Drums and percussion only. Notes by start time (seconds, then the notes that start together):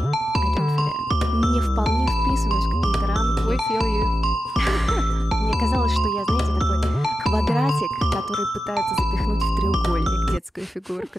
0.03 cajon slap
0.13 cajon slap
0.21 cajon slap
0.28 cajon slap
0.35 cajon slap
0.46 cajon slap
0.67 cajon slap
0.78 cajon slap
0.89 cajon slap
1.00 cajon slap
1.07 cajon slap
1.14 cajon slap
1.21 cajon slap
1.32 cajon slap
1.43 cajon slap
1.54 cajon slap
1.64 cajon slap
1.75 cajon slap
1.86 cajon slap
1.91 cajon slap
1.97 cajon slap
2.02 cajon slap
2.08 cajon slap
2.18 cajon slap
2.40 cajon slap
2.51 cajon slap
2.62 cajon slap
2.72 cajon slap
2.94 cajon slap
3.05 cajon slap
3.16 cajon slap
3.26 cajon slap
3.37 cajon slap
3.48 cajon slap
3.59 cajon slap
3.66 cajon slap
3.73 cajon slap
3.80 cajon slap
3.91 cajon slap
4.13 cajon slap
4.24 cajon slap
4.34 cajon slap
4.45 cajon slap
4.67 cajon slap
4.78 cajon slap
4.88 cajon slap
4.99 cajon slap
5.10 cajon slap
5.21 cajon slap
5.31 cajon slap
5.39 cajon slap
5.46 cajon slap
5.53 cajon slap
5.64 cajon slap
5.85 cajon slap
5.96 cajon slap
6.07 cajon slap
6.18 cajon slap
6.39 cajon slap
6.50 cajon slap
6.61 cajon slap
6.72 cajon slap
6.83 cajon slap
6.93 cajon slap
7.04 cajon slap
7.11 cajon slap
7.18 cajon slap
7.26 cajon slap
7.37 cajon slap
7.58 cajon slap
7.69 cajon slap
7.80 cajon slap
7.90 cajon slap
7.98 cajon slap
8.05 cajon slap
8.12 cajon slap
8.23 cajon slap
8.34 cajon slap
8.44 cajon slap
8.55 cajon slap
8.66 cajon slap
8.77 cajon slap
8.82 cajon slap
8.87 cajon slap
8.93 cajon slap
8.98 cajon slap
9.09 cajon slap
9.31 cajon slap
9.41 cajon slap
9.52 cajon slap
9.63 cajon slap
9.85 cajon slap
9.95 cajon slap
10.06 cajon slap
10.17 cajon slap
10.28 cajon slap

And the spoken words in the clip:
I don't fit in. Не вполне вписываюсь в какие-то рамки. We feel you. Мне казалось, что я, знаете, такой квадратик, который пытаются запихнуть в треугольник, детскую фигурку.